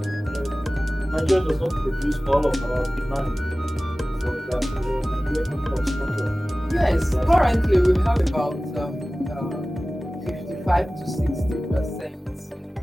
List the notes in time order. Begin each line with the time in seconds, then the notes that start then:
Already playing: G#2 G#3 A#3 D#4
0.04 G#6, closed hi-hat
0.25 A#1 F6
0.35 closed hi-hat
0.45 D#6, closed hi-hat
0.66 G#1 F#6, cross-stick, closed hi-hat
0.87 closed hi-hat
1.08 A#1 F6
1.18 D#2, closed hi-hat
1.29 D#6, finger snap, snare
1.39 G#1
1.49 cross-stick, open hi-hat
1.60 D#3
1.70 D#1 D#3 F#4 A#4 D#6, closed hi-hat
1.91 F#6
2.02 closed hi-hat
2.12 closed hi-hat
2.22 D#6
2.33 D#1, cross-stick
2.43 F6, closed hi-hat
2.54 finger snap, snare
2.74 D#1
2.85 closed hi-hat
3.16 D#6, closed hi-hat
3.37 D#2 F#6, closed hi-hat
3.58 D#6
3.68 closed hi-hat
3.79 D6, closed hi-hat
3.99 D#1 D#6, cross-stick, closed hi-hat
4.20 D#2 F#6, closed hi-hat
4.52 D#1 D6, closed hi-hat
4.62 D#6, finger snap, snare
4.72 D#1
4.82 A#5, open hi-hat
5.04 G#1 G#3 A#3 D#4 D#6, closed hi-hat
5.25 F#6
5.35 closed hi-hat
5.45 D#3, closed hi-hat
5.56 G#1 D#6
5.66 G#1, cross-stick
5.76 F6, closed hi-hat
5.87 finger snap, snare
6.08 G#2
6.18 closed hi-hat
6.49 A#1 D#6, closed hi-hat
6.70 G#1 G#6, closed hi-hat
6.81 kick
6.91 F6, kick
7.02 kick, closed hi-hat
7.12 D#6, kick, closed hi-hat
7.22 kick
7.33 F#6, kick, closed hi-hat
7.43 kick
7.54 kick, closed hi-hat
7.64 kick
7.75 F6, kick
7.85 kick, closed hi-hat
7.95 D#6, kick
8.06 kick
8.16 kick, open hi-hat
8.27 snare
8.36 D#2 D#3 F#3 A#3 F#4 D#5
8.58 F#5
8.68 closed hi-hat
8.79 closed hi-hat
8.89 D#5
9.10 F5, closed hi-hat
9.20 finger snap, snare
9.40 D#3 A#3 F4
9.52 closed hi-hat
9.82 D#5, closed hi-hat
10.04 F#5, closed hi-hat
10.25 D#5
10.35 closed hi-hat
10.45 D5, closed hi-hat
10.66 D#5, kick, closed hi-hat
10.87 F#5, closed hi-hat
11.07 D#3 A#3 F#4 F#5
11.18 D5, kick, closed hi-hat
11.28 D5 D#5, finger snap, snare
11.39 kick
11.49 D#3 A#3 F#4 A#4, closed hi-hat
11.69 G#3 D#4 G#4 A#4 D#5, kick, closed hi-hat
11.91 F#5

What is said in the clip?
Uh, Nigeria does not produce all of our demand for gas. Uh, Nigeria imports much of Yes, currently we have about um, uh, 55 to 60 percent